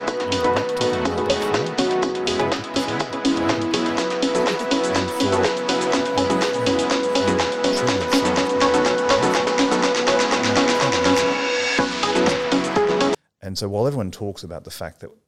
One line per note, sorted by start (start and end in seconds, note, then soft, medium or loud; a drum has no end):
0.00 9.79 B3 medium
0.08 0.42 B2 medium
0.08 2.01 D#3 medium
0.08 2.01 A3 medium
0.08 0.42 B3 medium
0.08 0.42 D#4 medium
0.08 2.01 F#4 medium
0.08 0.42 F#4 medium
0.08 0.42 A4 medium
0.08 0.96 B4 loud
0.08 0.42 B4 medium
0.08 kick loud
0.08 closed hi-hat medium
0.08 shaker medium
0.20 snare medium
0.20 closed hi-hat soft
0.32 0.50 B1 loud
0.32 0.39 C#4 medium
0.32 open hi-hat loud
0.32 shaker medium
0.44 0.52 B2 loud
0.44 0.52 B3 medium
0.44 0.52 D#4 medium
0.44 0.52 F#4 medium
0.44 0.52 A4 medium
0.44 0.52 B4 loud
0.44 closed hi-hat soft
0.56 0.61 C#4 loud
0.56 kick loud
0.56 snare loud
0.56 closed hi-hat medium
0.56 shaker medium
0.69 closed hi-hat soft
0.81 0.99 B1 medium
0.81 1.15 B2 medium
0.81 1.15 B3 medium
0.81 1.15 D#4 medium
0.81 1.15 F#4 medium
0.81 0.88 G#4 medium
0.81 1.15 A4 medium
0.81 1.15 B4 medium
0.81 open hi-hat loud
0.81 shaker medium
0.93 closed hi-hat soft
1.05 1.13 C#4 medium
1.05 1.69 G#4 loud
1.05 kick loud
1.05 closed hi-hat medium
1.05 shaker medium
1.18 1.30 B2 medium
1.18 1.30 B3 medium
1.18 1.30 D#4 medium
1.18 1.30 F#4 medium
1.18 1.30 A4 medium
1.18 1.30 B4 medium
1.18 closed hi-hat soft
1.30 1.39 A1 medium
1.30 1.35 C#4 loud
1.30 open hi-hat loud
1.30 shaker medium
1.42 1.60 B1 medium
1.42 snare soft
1.42 closed hi-hat soft
1.54 1.76 B2 medium
1.54 1.76 B3 medium
1.54 1.76 D#4 medium
1.54 1.76 F#4 medium
1.54 1.61 G#4 medium
1.54 1.76 A4 medium
1.54 1.76 B4 loud
1.54 kick loud
1.54 snare loud
1.54 closed hi-hat medium
1.54 shaker medium
1.66 closed hi-hat soft
1.78 1.96 B1 loud
1.78 1.86 C#3 medium
1.78 1.86 B3 medium
1.78 1.86 C#4 medium
1.78 1.86 D#4 medium
1.78 1.86 F#4 medium
1.78 2.42 F#4 loud
1.78 1.86 A4 medium
1.78 1.86 C#5 loud
1.78 snare soft
1.78 open hi-hat loud
1.78 shaker medium
1.91 snare soft
1.91 closed hi-hat soft
2.02 7.84 C#3 medium
2.02 2.37 C#3 medium
2.02 3.96 G#3 medium
2.02 2.37 B3 medium
2.02 2.08 C#4 loud
2.02 2.37 C#4 medium
2.02 7.84 E4 medium
2.02 2.37 E4 medium
2.02 2.37 G#4 medium
2.02 2.37 B4 medium
2.02 kick loud
2.02 closed hi-hat medium
2.02 shaker medium
2.15 snare soft
2.15 closed hi-hat soft
2.27 2.45 C#2 loud
2.27 2.35 G#4 medium
2.27 open hi-hat loud
2.27 shaker medium
2.39 2.47 C#3 loud
2.39 2.47 B3 medium
2.39 2.47 C#4 medium
2.39 2.47 E4 medium
2.39 2.47 G#4 medium
2.39 2.47 B4 loud
2.39 closed hi-hat soft
2.52 2.59 C#4 medium
2.52 kick loud
2.52 snare loud
2.52 closed hi-hat medium
2.52 shaker medium
2.64 closed hi-hat soft
2.76 2.94 C#2 medium
2.76 3.10 C#3 medium
2.76 3.10 B3 medium
2.76 2.81 C#4 loud
2.76 3.10 C#4 medium
2.76 3.10 E4 medium
2.76 3.10 G#4 medium
2.76 3.10 B4 loud
2.76 open hi-hat loud
2.76 shaker medium
2.88 open hi-hat medium
3.00 3.08 G#4 medium
3.00 kick loud
3.00 closed hi-hat medium
3.00 shaker medium
3.13 3.25 C#3 medium
3.13 3.25 B3 medium
3.13 3.25 C#4 medium
3.13 3.25 E4 medium
3.13 3.25 G#4 medium
3.13 3.25 B4 medium
3.13 closed hi-hat soft
3.25 3.34 C#2 medium
3.25 3.32 C#4 medium
3.25 3.88 E4 loud
3.25 open hi-hat loud
3.25 shaker medium
3.37 3.55 C#2 loud
3.37 closed hi-hat soft
3.49 3.71 C#3 medium
3.49 3.71 B3 medium
3.49 3.54 C#4 loud
3.49 3.71 C#4 medium
3.49 3.71 E4 medium
3.49 3.71 G#4 medium
3.49 3.71 B4 loud
3.49 kick loud
3.49 snare loud
3.49 closed hi-hat medium
3.49 shaker medium
3.62 closed hi-hat soft
3.74 3.91 G#1 medium
3.74 3.81 F#3 medium
3.74 3.81 B3 medium
3.74 3.81 C#4 medium
3.74 3.81 E4 medium
3.74 3.81 G#4 medium
3.74 3.81 C#5 loud
3.74 open hi-hat loud
3.74 shaker medium
3.86 snare medium
3.86 closed hi-hat soft
3.98 5.91 F#3 medium
3.98 4.32 F#3 medium
3.98 4.32 B3 medium
3.98 4.32 C#4 medium
3.98 4.05 C#4 medium
3.98 4.32 E4 medium
3.98 4.32 F#4 medium
3.98 4.32 B4 medium
3.98 4.94 B4 loud
3.98 kick loud
3.98 snare soft
3.98 closed hi-hat medium
3.98 riser medium
3.98 cabasa medium
3.98 shaker medium
4.10 snare medium
4.10 closed hi-hat soft
4.10 cabasa soft
4.22 4.40 F#1 loud
4.22 4.27 C#4 loud
4.22 open hi-hat loud
4.22 shaker medium
4.35 4.42 F#3 medium
4.35 4.42 B3 medium
4.35 4.42 C#4 medium
4.35 4.42 E4 medium
4.35 4.42 F#4 medium
4.35 4.42 A4 loud
4.35 closed hi-hat soft
4.35 cabasa medium
4.46 4.54 G#4 medium
4.46 kick loud
4.46 snare medium
4.46 snare loud
4.46 closed hi-hat medium
4.46 cabasa medium
4.46 shaker medium
4.59 closed hi-hat soft
4.59 cabasa soft
4.71 4.89 F#1 medium
4.71 4.94 F#3 medium
4.71 4.94 B3 medium
4.71 4.79 C#4 medium
4.71 4.94 C#4 medium
4.71 4.94 E4 medium
4.71 4.94 F#4 medium
4.71 4.94 B4 medium
4.71 open hi-hat loud
4.71 shaker medium
4.84 closed hi-hat soft
4.84 cabasa medium
4.95 5.29 F#3 medium
4.95 5.29 B3 medium
4.95 5.03 C#4 medium
4.95 5.29 C#4 medium
4.95 5.29 E4 medium
4.95 5.29 F#4 medium
4.95 5.91 B4 loud
4.95 5.29 B4 medium
4.95 kick loud
4.95 snare medium
4.95 closed hi-hat medium
4.95 cabasa medium
4.95 shaker medium
5.08 closed hi-hat soft
5.08 cabasa soft
5.20 5.29 E1 medium
5.20 5.25 C#4 medium
5.20 open hi-hat loud
5.20 shaker medium
5.32 5.50 F#1 medium
5.32 5.40 F#3 medium
5.32 5.40 B3 medium
5.32 5.40 C#4 medium
5.32 5.40 E4 medium
5.32 5.40 F#4 medium
5.32 5.40 A4 loud
5.32 snare soft
5.32 closed hi-hat soft
5.32 cabasa medium
5.44 5.52 G#4 medium
5.44 kick loud
5.44 snare medium
5.44 snare loud
5.44 closed hi-hat medium
5.44 cabasa medium
5.44 shaker medium
5.57 closed hi-hat soft
5.57 cabasa soft
5.69 5.87 F#1 loud
5.69 5.91 F#3 medium
5.69 5.91 B3 medium
5.69 5.76 C#4 medium
5.69 5.91 C#4 medium
5.69 5.91 E4 medium
5.69 5.91 F#4 medium
5.69 5.91 B4 medium
5.69 snare soft
5.69 open hi-hat loud
5.69 shaker medium
5.81 snare soft
5.81 closed hi-hat soft
5.81 cabasa medium
5.93 6.27 F#3 medium
5.93 7.86 G#3 medium
5.93 6.27 B3 medium
5.93 6.00 C#4 medium
5.93 6.27 C#4 medium
5.93 6.27 E4 medium
5.93 6.27 F#4 medium
5.93 6.89 B4 loud
5.93 6.27 B4 medium
5.93 kick loud
5.93 snare medium
5.93 closed hi-hat medium
5.93 cabasa medium
5.93 shaker loud
6.06 snare soft
6.06 closed hi-hat soft
6.06 cabasa soft
6.17 6.35 C#2 loud
6.17 6.22 C#4 medium
6.17 open hi-hat loud
6.17 shaker medium
6.30 6.37 F#3 loud
6.30 6.37 B3 medium
6.30 6.37 C#4 medium
6.30 6.37 E4 medium
6.30 6.37 F#4 medium
6.30 6.37 G#4 loud
6.30 closed hi-hat soft
6.30 cabasa medium
6.41 6.49 G#4 medium
6.41 kick loud
6.41 snare medium
6.41 snare loud
6.41 closed hi-hat medium
6.41 cabasa medium
6.41 shaker medium
6.54 closed hi-hat soft
6.54 cabasa soft
6.66 6.84 C#2 medium
6.66 6.89 F#3 medium
6.66 6.89 B3 medium
6.66 6.74 C#4 medium
6.66 6.89 C#4 medium
6.66 6.89 E4 medium
6.66 6.89 F#4 medium
6.66 6.89 B4 medium
6.66 open hi-hat loud
6.66 shaker medium
6.79 open hi-hat medium
6.79 cabasa medium
6.91 7.25 F#3 medium
6.91 7.25 B3 medium
6.91 7.25 C#4 medium
6.91 6.98 C#4 medium
6.91 7.25 E4 medium
6.91 7.25 F#4 medium
6.91 7.25 B4 medium
6.91 7.86 B4 loud
6.91 kick loud
6.91 snare medium
6.91 closed hi-hat medium
6.91 cabasa medium
6.91 shaker medium
7.03 closed hi-hat soft
7.03 cabasa soft
7.15 7.24 B1 medium
7.15 7.20 C#4 loud
7.15 open hi-hat loud
7.15 shaker medium
7.27 7.45 C#2 medium
7.27 7.35 F#3 loud
7.27 7.35 B3 medium
7.27 7.35 C#4 medium
7.27 7.35 E4 medium
7.27 7.35 F#4 medium
7.27 7.35 G#4 loud
7.27 closed hi-hat soft
7.27 cabasa medium
7.40 7.47 G#4 medium
7.40 kick loud
7.40 snare medium
7.40 snare loud
7.40 closed hi-hat medium
7.40 cabasa medium
7.40 shaker medium
7.52 closed hi-hat soft
7.52 cabasa soft
7.64 7.82 C#2 loud
7.64 7.86 F#3 medium
7.64 7.86 B3 medium
7.64 7.86 C#4 medium
7.64 7.71 C#4 medium
7.64 7.86 E4 medium
7.64 7.86 F#4 medium
7.64 7.86 B4 loud
7.64 open hi-hat loud
7.64 shaker medium
7.76 snare medium
7.76 closed hi-hat soft
7.76 cabasa medium
7.88 9.81 D#3 medium
7.88 8.22 F#3 medium
7.88 9.82 A3 medium
7.88 8.22 B3 medium
7.88 8.22 C#4 medium
7.88 7.96 C#4 medium
7.88 8.22 D#4 medium
7.88 9.81 F#4 medium
7.88 8.22 F#4 medium
7.88 8.35 B4 loud
7.88 8.22 B4 medium
7.88 kick loud
7.88 snare medium
7.88 closed hi-hat medium
7.88 cabasa medium
7.88 shaker medium
8.01 snare medium
8.01 closed hi-hat soft
8.01 cabasa soft
8.13 8.30 B1 loud
8.13 8.18 C#4 loud
8.13 snare medium
8.13 open hi-hat loud
8.13 shaker medium
8.25 8.33 F#3 loud
8.25 8.33 B3 medium
8.25 8.33 C#4 medium
8.25 8.33 D#4 medium
8.25 8.33 F#4 medium
8.25 8.33 A4 loud
8.25 closed hi-hat soft
8.25 cabasa medium
8.37 8.71 F#3 medium
8.37 8.71 B3 medium
8.37 8.71 C#4 medium
8.37 8.44 C#4 medium
8.37 8.71 D#4 medium
8.37 8.71 F#4 medium
8.37 8.84 B4 loud
8.37 8.71 B4 medium
8.37 kick loud
8.37 snare medium
8.37 snare loud
8.37 closed hi-hat medium
8.37 cabasa medium
8.37 shaker medium
8.49 closed hi-hat soft
8.49 cabasa soft
8.61 8.79 B1 medium
8.61 8.66 C#4 loud
8.61 snare medium
8.61 open hi-hat loud
8.61 shaker medium
8.74 8.81 F#3 medium
8.74 8.81 B3 medium
8.74 8.81 C#4 medium
8.74 8.81 D#4 medium
8.74 8.81 F#4 medium
8.74 8.81 A4 loud
8.74 closed hi-hat soft
8.74 cabasa medium
8.85 9.20 F#3 medium
8.85 9.20 B3 medium
8.85 9.20 C#4 medium
8.85 8.93 C#4 medium
8.85 9.20 D#4 medium
8.85 9.20 F#4 medium
8.85 9.33 B4 loud
8.85 9.20 B4 medium
8.85 kick loud
8.85 snare medium
8.85 closed hi-hat medium
8.85 cabasa medium
8.85 shaker medium
8.98 closed hi-hat soft
8.98 cabasa soft
9.10 9.19 A1 medium
9.10 9.15 C#4 loud
9.10 snare loud
9.10 snare medium
9.10 open hi-hat loud
9.10 shaker medium
9.23 9.40 B1 medium
9.23 9.30 F#3 loud
9.23 9.30 B3 medium
9.23 9.30 C#4 medium
9.23 9.30 D#4 medium
9.23 9.30 F#4 medium
9.23 9.30 A4 loud
9.23 closed hi-hat soft
9.23 cabasa medium
9.35 9.68 F#3 medium
9.35 9.68 B3 medium
9.35 9.68 C#4 medium
9.35 9.42 C#4 medium
9.35 9.68 D#4 medium
9.35 9.68 F#4 medium
9.35 9.81 B4 loud
9.35 9.68 B4 medium
9.35 kick loud
9.35 snare medium
9.35 snare soft
9.35 closed hi-hat medium
9.35 cabasa medium
9.35 shaker medium
9.47 snare loud
9.47 closed hi-hat soft
9.47 cabasa soft
9.47 shaker medium
9.59 9.77 B1 loud
9.59 9.64 C#4 loud
9.59 snare medium
9.59 open hi-hat loud
9.71 9.79 F#3 loud
9.71 9.79 B3 medium
9.71 9.79 C#4 medium
9.71 9.79 D#4 medium
9.71 9.79 F#4 medium
9.71 9.79 A4 loud
9.71 snare soft
9.71 closed hi-hat soft
9.71 cabasa medium
9.71 shaker medium
9.83 11.28 C#3 medium
9.83 10.06 F#3 medium
9.83 11.28 G#3 medium
9.83 11.28 B3 medium
9.83 10.06 B3 medium
9.83 9.91 C#4 medium
9.83 10.06 C#4 medium
9.83 11.28 E4 medium
9.83 10.06 E4 medium
9.83 10.06 F#4 medium
9.83 10.06 B4 loud
9.83 10.06 B4 medium
9.83 kick loud
9.83 snare medium
9.83 closed hi-hat medium
9.83 cabasa medium
9.83 shaker medium
9.96 snare medium
9.96 snare soft
9.96 closed hi-hat soft
9.96 cabasa soft
10.07 10.25 C#2 loud
10.07 10.30 F#3 medium
10.07 10.30 B3 medium
10.07 10.15 C#4 medium
10.07 10.30 C#4 medium
10.07 10.30 E4 medium
10.07 10.30 F#4 medium
10.07 10.30 B4 loud
10.07 10.30 B4 medium
10.07 snare loud
10.07 snare medium
10.07 open hi-hat loud
10.07 shaker medium
10.20 snare medium
10.20 snare loud
10.20 closed hi-hat soft
10.20 cabasa medium
10.20 shaker medium
10.32 10.55 F#3 medium
10.32 10.55 B3 medium
10.32 10.40 C#4 medium
10.32 10.55 C#4 medium
10.32 10.55 E4 medium
10.32 10.55 F#4 medium
10.32 10.55 B4 loud
10.32 10.55 B4 medium
10.32 kick loud
10.32 snare loud
10.32 closed hi-hat medium
10.32 cabasa medium
10.32 shaker medium
10.44 snare medium
10.44 closed hi-hat soft
10.44 cabasa soft
10.44 shaker medium
10.57 10.74 C#2 medium
10.57 10.79 F#3 medium
10.57 10.79 B3 medium
10.57 10.64 C#4 medium
10.57 10.79 C#4 medium
10.57 10.79 E4 medium
10.57 10.79 F#4 medium
10.57 10.79 B4 loud
10.57 10.79 B4 medium
10.57 snare loud
10.57 open hi-hat loud
10.57 shaker medium
10.69 snare medium
10.69 snare loud
10.69 open hi-hat medium
10.69 cabasa medium
10.69 shaker medium
10.81 11.04 F#3 medium
10.81 11.04 B3 medium
10.81 11.04 C#4 medium
10.81 10.88 C#4 medium
10.81 11.04 E4 medium
10.81 11.04 F#4 medium
10.81 11.03 B4 loud
10.81 11.04 B4 medium
10.81 kick loud
10.81 snare loud
10.81 closed hi-hat medium
10.81 reverse cymbal medium
10.81 cabasa medium
10.81 shaker medium
10.93 snare medium
10.93 closed hi-hat soft
10.93 cabasa soft
11.05 11.14 B1 medium
11.05 11.28 F#3 medium
11.05 11.28 B3 medium
11.05 11.13 C#4 medium
11.05 11.28 C#4 medium
11.05 11.28 E4 medium
11.05 11.28 F#4 medium
11.05 11.28 B4 loud
11.05 snare loud
11.05 open hi-hat loud
11.05 shaker medium
11.18 11.30 C#2 medium
11.18 snare medium
11.18 closed hi-hat soft
11.18 cabasa medium
11.79 13.15 C#3 medium
11.79 13.15 F#3 medium
11.79 12.12 F#3 medium
11.79 13.15 B3 medium
11.79 12.12 B3 medium
11.79 11.84 C#4 loud
11.79 12.12 C#4 medium
11.79 13.15 E4 medium
11.79 12.12 E4 medium
11.79 12.12 F#4 medium
11.79 12.66 B4 loud
11.79 12.67 B4 loud
11.79 12.12 B4 medium
11.79 kick loud
11.79 closed hi-hat medium
11.79 crash loud
11.79 downlifter medium
11.79 cabasa medium
11.79 shaker medium
11.91 snare medium
11.91 closed hi-hat soft
11.91 cabasa soft
12.03 12.21 F#1 loud
12.03 12.10 G#4 medium
12.03 open hi-hat loud
12.03 shaker medium
12.15 12.23 F#3 loud
12.15 12.23 B3 medium
12.15 12.23 C#4 medium
12.15 12.23 E4 medium
12.15 12.23 F#4 medium
12.15 12.23 A4 loud
12.15 closed hi-hat soft
12.15 cabasa medium
12.27 12.35 C#4 medium
12.27 kick loud
12.27 snare loud
12.27 closed hi-hat medium
12.27 cabasa medium
12.27 shaker medium
12.40 closed hi-hat soft
12.40 cabasa soft
12.52 12.69 F#1 medium
12.52 12.86 F#3 medium
12.52 12.86 B3 medium
12.52 12.86 C#4 medium
12.52 12.57 C#4 loud
12.52 12.86 E4 medium
12.52 12.86 F#4 medium
12.52 12.86 B4 loud
12.52 open hi-hat loud
12.52 shaker medium
12.64 closed hi-hat soft
12.64 cabasa medium
12.76 13.15 G#4 loud
12.76 12.84 G#4 medium
12.76 13.15 G#4 loud
12.76 kick loud
12.76 closed hi-hat medium
12.76 cabasa medium
12.76 shaker medium
12.88 13.01 F#3 medium
12.88 13.01 B3 medium
12.88 13.01 C#4 medium
12.88 13.01 E4 medium
12.88 13.01 F#4 medium
12.88 13.01 B4 medium
12.88 snare soft
12.88 closed hi-hat soft
12.88 cabasa soft
13.00 13.09 F#1 medium
13.00 13.08 C#4 medium
13.00 open hi-hat loud
13.00 shaker medium